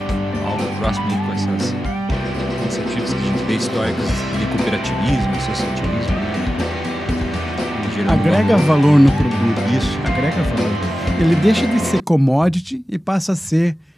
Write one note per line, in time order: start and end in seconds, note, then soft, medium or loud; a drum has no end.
0.00 0.82 G2 medium
0.00 0.83 D3 medium
0.00 0.86 G3 medium
0.00 0.83 B3 medium
0.00 0.83 D4 medium
0.00 0.84 G4 loud
0.00 0.32 D5 loud
0.09 0.29 G2 medium
0.09 kick loud
0.09 closed hi-hat medium
0.33 0.54 D2 medium
0.33 0.45 D5 medium
0.33 tambourine medium
0.46 0.58 A5 loud
0.46 snare soft
0.46 tambourine soft
0.58 0.79 G2 medium
0.58 0.97 G5 loud
0.58 snare loud
0.58 closed hi-hat medium
0.58 tambourine medium
0.72 tambourine medium
0.84 1.04 G2 medium
0.84 1.84 G2 medium
0.84 1.84 D3 medium
0.84 2.09 G3 medium
0.84 1.83 B3 medium
0.84 1.83 D4 medium
0.84 2.12 G4 medium
0.84 kick medium
0.97 1.10 B5 medium
1.09 1.30 G2 medium
1.09 1.57 A5 medium
1.09 closed hi-hat medium
1.34 1.55 G2 medium
1.34 tambourine medium
1.47 tambourine soft
1.59 2.00 B2 medium
1.59 snare loud
1.59 closed hi-hat medium
1.59 tambourine medium
1.85 3.56 G5 loud
1.85 kick medium
1.85 tambourine medium
2.09 2.29 C2 loud
2.09 3.08 C3 medium
2.09 3.08 E3 loud
2.09 3.09 G3 medium
2.09 3.09 E4 loud
2.09 3.09 G4 loud
2.09 kick loud
2.09 snare medium
2.09 tambourine soft
2.23 snare medium
2.34 2.55 C2 medium
2.34 snare medium
2.34 tambourine medium
2.48 snare medium
2.48 tambourine soft
2.58 2.99 C2 medium
2.58 snare medium
2.58 tambourine medium
2.70 snare medium
2.70 tambourine medium
2.83 snare medium
2.83 tambourine soft
2.97 snare medium
3.09 3.29 C2 loud
3.09 4.07 C3 medium
3.09 4.08 E3 medium
3.09 4.08 G3 medium
3.09 4.09 E4 medium
3.09 4.09 G4 medium
3.09 snare medium
3.22 snare medium
3.33 3.55 C3 medium
3.33 snare medium
3.33 tambourine medium
3.47 snare medium
3.58 3.79 A2 medium
3.58 snare medium
3.58 tambourine loud
3.73 snare medium
3.83 4.04 F2 medium
3.83 snare loud
3.83 tambourine medium
3.97 snare medium
3.97 tambourine soft
4.07 4.30 C2 medium
4.07 4.59 C3 loud
4.07 4.59 E3 medium
4.07 4.35 G3 loud
4.07 4.33 C4 loud
4.07 4.32 E5 loud
4.07 kick loud
4.07 crash loud
4.11 4.32 E4 loud
4.33 4.55 C2 medium
4.33 4.59 G3 medium
4.33 4.60 C4 medium
4.33 4.62 E4 medium
4.33 4.59 E5 loud
4.33 ride medium
4.33 tambourine medium
4.58 4.80 A2 loud
4.58 5.58 E3 medium
4.58 5.36 G3 medium
4.58 5.34 C4 medium
4.58 5.33 E4 medium
4.58 4.82 G5 loud
4.58 snare loud
4.58 ride loud
4.58 tambourine loud
4.84 5.06 C2 medium
4.84 5.09 A5 loud
4.84 ride medium
4.84 tambourine medium
5.08 5.30 C2 loud
5.08 5.32 G5 loud
5.08 kick loud
5.08 ride loud
5.08 tambourine medium
5.22 kick medium
5.33 5.56 C2 medium
5.33 5.59 G3 medium
5.33 5.59 C4 medium
5.33 5.60 E4 medium
5.33 5.85 G5 loud
5.33 ride medium
5.33 tambourine medium
5.47 snare soft
5.58 5.81 C2 medium
5.58 6.07 C3 loud
5.58 6.07 E3 loud
5.58 5.86 G3 loud
5.58 5.84 C4 loud
5.58 5.83 E4 loud
5.58 snare medium
5.58 ride medium
5.58 tambourine loud
5.83 6.05 F2 loud
5.83 6.09 G3 medium
5.83 6.08 C4 medium
5.83 6.07 E4 medium
5.83 6.09 D5 medium
5.83 kick medium
5.83 ride medium
6.07 6.58 E2 medium
6.07 6.30 E2 loud
6.07 6.58 B2 loud
6.07 6.35 E3 loud
6.07 6.35 G3 loud
6.07 6.34 B3 loud
6.07 6.33 G4 loud
6.07 7.55 E5 loud
6.07 kick loud
6.07 ride loud
6.34 6.56 E2 medium
6.34 6.57 E3 medium
6.34 6.59 G3 medium
6.34 6.60 B3 medium
6.34 6.60 G4 medium
6.34 ride medium
6.34 tambourine medium
6.47 kick medium
6.58 6.80 E2 loud
6.58 7.34 E3 medium
6.58 7.34 G3 medium
6.58 7.33 B3 medium
6.58 7.31 G4 medium
6.58 snare loud
6.58 ride loud
6.58 tambourine medium
6.84 7.05 E2 medium
6.84 ride medium
6.84 tambourine medium
7.09 7.30 E2 loud
7.09 kick loud
7.09 ride loud
7.09 tambourine medium
7.21 kick medium
7.32 7.54 E2 medium
7.32 7.58 E3 medium
7.32 7.59 G3 medium
7.32 7.59 B3 medium
7.32 7.60 G4 medium
7.32 ride medium
7.32 tambourine medium
7.46 snare soft
7.57 7.79 E2 medium
7.57 8.07 E2 medium
7.57 8.07 B2 medium
7.57 7.84 E3 loud
7.57 7.84 G3 loud
7.57 7.83 B3 loud
7.57 snare loud
7.57 ride medium
7.57 tambourine loud
7.61 7.82 G4 loud
7.83 8.05 A2 medium
7.83 8.08 E3 medium
7.83 8.07 G3 medium
7.83 8.07 B3 medium
7.83 8.07 G4 medium
7.83 ride medium
8.07 8.58 G2 medium
8.07 8.30 G2 loud
8.07 8.58 D3 loud
8.07 8.35 G3 loud
8.07 8.34 B3 loud
8.07 8.33 D4 loud
8.07 8.32 G4 loud
8.07 8.33 G5 loud
8.07 kick loud
8.07 ride loud
8.33 8.55 G2 loud
8.33 8.56 G3 medium
8.33 8.57 B3 medium
8.33 8.58 D4 medium
8.33 8.59 G4 medium
8.33 8.59 A5 loud
8.33 ride medium
8.33 tambourine medium
8.58 8.79 F3 medium
8.58 9.34 G3 medium
8.58 9.33 B3 medium
8.58 9.32 D4 medium
8.58 9.31 G4 medium
8.58 8.81 G5 loud
8.58 snare loud
8.58 ride loud
8.58 tambourine loud
8.82 9.05 G2 loud
8.82 8.89 B5 loud
8.82 ride medium
8.82 tambourine medium
9.07 9.29 G2 loud
9.07 9.59 A5 loud
9.07 kick loud
9.07 ride loud
9.07 tambourine medium
9.20 kick medium
9.31 9.54 G2 loud
9.31 9.57 G3 medium
9.31 9.57 B3 medium
9.31 9.58 D4 medium
9.31 9.58 G4 medium
9.31 ride medium
9.31 tambourine medium
9.45 snare soft
9.56 10.05 G2 loud
9.56 9.78 G2 medium
9.56 10.05 D3 loud
9.56 9.82 G3 loud
9.56 9.81 B3 loud
9.56 9.80 D4 loud
9.56 9.80 G4 loud
9.56 10.06 G5 medium
9.56 snare loud
9.56 ride medium
9.56 tambourine medium
9.81 10.03 E2 medium
9.81 10.06 G3 medium
9.81 10.06 B3 medium
9.81 10.05 D4 medium
9.81 10.05 G4 medium
9.81 kick medium
9.81 ride medium
10.06 10.57 F2 loud
10.06 10.28 F2 loud
10.06 10.57 C3 loud
10.06 10.32 F3 loud
10.06 10.31 A3 loud
10.06 10.31 C4 medium
10.06 10.29 F4 loud
10.06 10.32 F5 loud
10.06 kick loud
10.06 ride loud
10.06 tambourine soft
10.30 10.54 F2 medium
10.30 10.55 F3 medium
10.30 10.56 A3 medium
10.30 10.58 C4 medium
10.30 10.57 F4 medium
10.30 10.55 D5 medium
10.30 ride medium
10.30 tambourine medium
10.45 kick medium
10.56 10.78 F2 medium
10.56 11.33 F3 medium
10.56 11.31 A3 medium
10.56 11.30 C4 medium
10.56 11.29 F4 medium
10.56 11.05 E5 medium
10.56 snare loud
10.56 ride loud
10.56 tambourine medium
10.81 11.03 F2 medium
10.81 ride medium
10.81 tambourine medium
11.06 11.28 F2 loud
11.06 11.55 F5 medium
11.06 kick loud
11.06 ride loud
11.06 tambourine medium
11.20 kick medium
11.31 11.53 F2 medium
11.31 11.56 F3 medium
11.31 11.56 A3 medium
11.31 11.57 C4 medium
11.31 11.57 F4 medium
11.31 ride medium
11.31 tambourine medium
11.45 snare soft
11.55 12.00 F2 loud
11.55 11.77 F2 medium
11.55 12.00 C3 loud
11.55 11.82 F3 loud
11.55 11.81 A3 loud
11.55 11.80 C4 loud
11.55 11.79 F4 loud
11.55 11.91 F5 medium
11.55 snare medium
11.55 ride medium
11.55 tambourine medium
11.79 12.00 F2 loud
11.79 12.00 A3 medium
11.79 12.00 C4 medium
11.79 12.00 F4 medium
11.79 snare medium
11.79 tambourine soft
11.83 12.00 F3 medium
11.95 snare loud